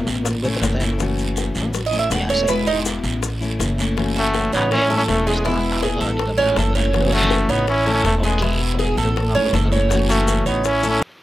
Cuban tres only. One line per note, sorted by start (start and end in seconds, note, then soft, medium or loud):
1.86 1.98 D#5 medium
1.99 2.11 E5 loud
2.12 2.29 F#5 loud
2.30 2.48 C#5 loud
2.49 2.67 B4 medium
2.67 2.78 D#4 medium
4.16 4.52 F#4 medium
4.53 4.89 C#5 medium
4.90 5.26 A4 medium
5.27 5.44 G#4 medium
5.45 5.81 E4 medium
5.83 6.00 G#4 medium
6.01 6.37 A4 medium
6.38 6.56 C#4 medium
6.57 6.75 A4 medium
6.75 7.11 C#5 medium
7.12 7.48 F#4 medium
7.49 7.85 C#5 medium
7.87 8.23 A4 medium
8.23 8.42 G#4 medium
8.42 8.78 E4 medium
8.79 8.97 G#4 medium
8.98 9.34 A4 medium
9.35 9.53 C#4 medium
9.54 9.72 A4 medium
9.72 10.08 C#5 medium
10.09 10.45 F#4 medium
10.46 10.82 C#5 medium
10.83 11.03 A4 medium